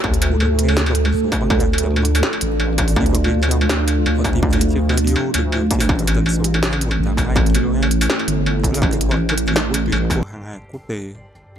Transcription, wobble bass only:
X:1
M:4/4
L:1/8
Q:"Swing 16ths" 1/4=164
K:Dm
V:1 name="Wobble bass" clef=bass
D,,6 D,,2- | D,,4 z A,,,3 | D,,6 D,,2- | D,,4 z D,,3 |
A,,,6 A,,,2- | A,,,4 z G,,,3 | A,,,6 A,,,2 |]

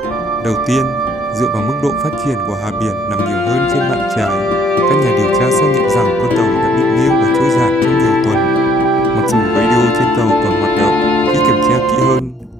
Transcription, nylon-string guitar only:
X:1
M:3/4
L:1/16
Q:1/4=59
K:Ddor
V:1 name="Nylon-string guitar"
[D,,F]2 A,2 C2 A,2 F2 A,2 | [F,F] C G, F C F [F,F] C G, F C F | [C,E] C G, E C E [C,E] C G, E C E | D,, D A, E D E D,, D A,2 D E |]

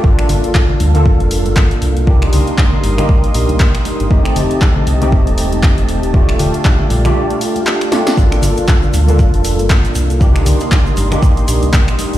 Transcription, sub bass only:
X:1
M:4/4
L:1/16
Q:"Swing 16ths" 1/4=118
K:Gm
V:1 name="Sub bass" clef=bass
G,,, z G,,, z3 D,,2 F,,,3 G,,,3 C,,2- | C,,2 C,, z3 G,,,2 z2 B,,, C,, z3 G,,, | F,,, z F,,, z3 C,,2 E,,,3 F,,,3 E,,,2- | E,,,2 E,,, z3 B,,,2 z8 |
G,,, z G,,, z3 D,,2 F,,,3 G,,,3 C,,2- | C,,2 C,, z3 G,,,2 z2 B,,, C,, z3 G,,, |]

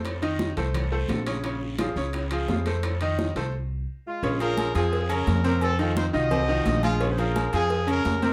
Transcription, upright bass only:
X:1
M:4/4
L:1/8
Q:1/4=173
K:Bbm
V:1 name="Upright bass" clef=bass
F,,3 C,,3 B,,,2- | B,,,3 D,,3 F,,2- | F,,3 C,,3 z2 | B,,,3 F,,3 F,,2- |
F,,3 C,,3 B,,,2- | B,,,3 F,,3 F,,2 |]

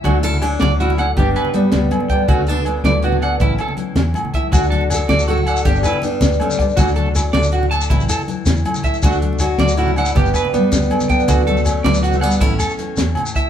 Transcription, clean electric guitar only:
X:1
M:12/8
L:1/8
Q:3/8=107
K:D
V:1 name="Clean electric guitar"
F A z d F f G B z3 g | F A z d F f E A z3 e | F A z d F f G B z4 | F A z d F a E A z3 e |
F z2 d F f G B z3 g | F A z d F f E A z3 e |]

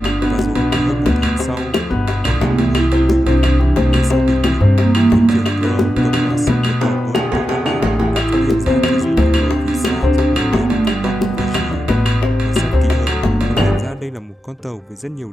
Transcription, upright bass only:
X:1
M:4/4
L:1/8
Q:1/4=177
K:Gmix
V:1 name="Upright bass" clef=bass
G,,,3 B,,,3 D,,2- | D,,3 G,,,2 B,,, C,,2- | C,,3 C,,3 C,,2- | C,,3 G,,3 G,,2- |
G,,3 B,,3 B,,2- | B,,3 E,,3 A,,,2- | A,,,3 E,,3 D,,2- | D,,3 D,,2 A,,, G,,,2- |
G,,,3 D,,3 A,,,2- | A,,,3 D,,3 G,,,2 | G,,, z6 z |]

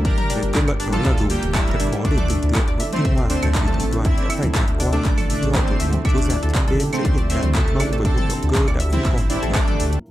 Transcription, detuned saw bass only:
X:1
M:4/4
L:1/16
Q:1/4=120
K:Gdor
V:1 name="Detuned saw bass" clef=bass
G,,, z2 G,,, z G,,,2 z D,,2 z D,,,2 z G,,, z | D,,2 z D,, z D,, z2 D,,2 z D,,2 z A,,,2 | D,, z2 D,, z D,,2 z A,,,2 z A,,,2 z D,, z | D,,2 z D,, z D,, z2 D,,2 z D,,2 z A,,,2 |
D,, z2 D,, z D,,2 z A,,,2 z A,,,2 z D,, z |]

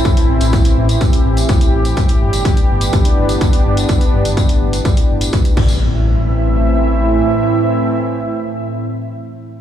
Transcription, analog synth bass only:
X:1
M:4/4
L:1/16
Q:1/4=125
K:Am
V:1 name="Analog synth bass" clef=bass
z2 A,,, A,,,2 z A,,,2 z2 A,,,2 z2 A,,,2 | z2 G,,, G,,,2 z G,,,2 z2 G,,,2 z2 G,,,2 | z2 G,,, G,,,2 z G,,,2 z2 G,,,2 z2 A,,,2- | A,,,12 z4 |
z16 |]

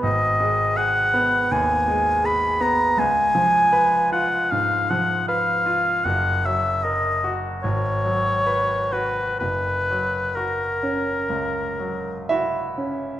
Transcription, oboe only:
X:1
M:4/4
L:1/8
Q:1/4=76
K:F#mix
V:1 name="Oboe"
d2 f2 g2 b a | g3 f ^e f e2 | f e d z c3 B | B2 A4 z2 |]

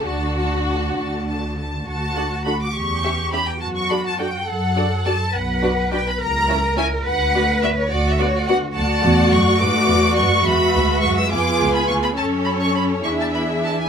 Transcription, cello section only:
X:1
M:6/8
L:1/8
Q:3/8=70
K:D
V:1 name="Cello section"
D,3 D,3 | F3 G3 | F3 A3 | B3 ^A3 |
B3 F3 | [K:Bdor] F6- | F3 ^E3 | C3 E3 |]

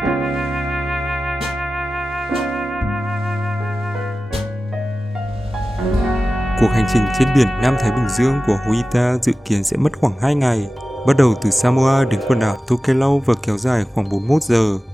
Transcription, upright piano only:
X:1
M:4/4
L:1/16
Q:"Swing" 1/4=36
K:F#
V:1 name="Upright piano"
z8 z2 G B c d e g | z4 [Gcegc'e'g']12 |]
V:2 name="Upright piano"
[D,G,B,CE]6 [B,CDE]8- [B,CDE]2 | [F,,F,G,A,F]16 |]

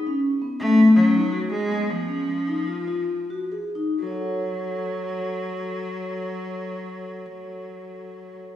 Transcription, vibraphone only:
X:1
M:5/4
L:1/8
Q:1/4=132
K:F#dor
V:1 name="Vibraphone"
C2 B, C B, C D F G B,- | B, C2 D ^E E2 F G D | [FAcf]8- [FAcf]2- | [FAcf]8- [FAcf]2 |]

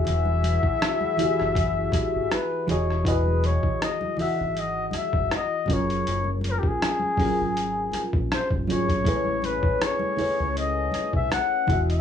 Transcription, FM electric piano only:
X:1
M:4/4
L:1/8
Q:"Swing 16ths" 1/4=80
K:E
V:1 name="FM electric piano"
[E,EFGe]3 [E,EF=G^Ge]4 [E,EFGd] | [E,EFGd]3 [E,EFGf]4 [F,C^EG^A]- | [F,C^EG^A]3 [F,CEGA]4 [F,CEGc] | [A,EGBc]3 [A,EGBc]4 [E,EFGe] |]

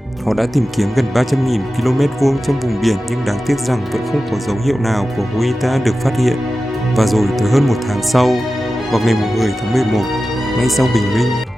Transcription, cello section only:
X:1
M:6/8
L:1/8
Q:3/8=53
K:B
V:1 name="Cello section" clef=bass
B,,3 B,,3 | B,,3 B,,3 | B,,3 B,,3 | B,,3 B,,3 |
B,,6 |]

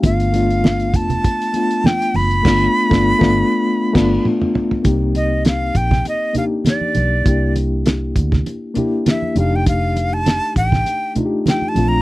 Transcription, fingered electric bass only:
X:1
M:4/4
L:1/16
Q:"Swing 16ths" 1/4=100
K:Gm
V:1 name="Fingered electric bass" clef=bass
G,,,6 F,,,2 z6 ^F,,,2 | G,,,2 z G,,,2 G,,,2 z3 G,,,2 z4 | C,,6 B,,,2 z6 =B,,,2 | C,,6 D,,2 z6 F,,,2- |
F,,,6 A,,,2 z6 B,,,2 |]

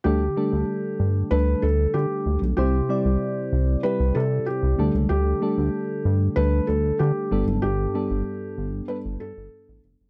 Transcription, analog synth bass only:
X:1
M:4/4
L:1/16
Q:1/4=95
K:G
V:1 name="Analog synth bass" clef=bass
D,,2 z D,, z2 G,,2 D,,2 D,,2 D, z D,, B,,, | C,,2 z C,, z2 C,,2 z C,, C,2 z C,, D,, ^C,, | D,,2 z D,, z2 G,,2 D,,2 D,,2 D, z G,,, F,,, | G,,,2 z G,,, z2 G,,,2 z G,,, G,, G,,, z A,,, =F,,, ^F,,, |]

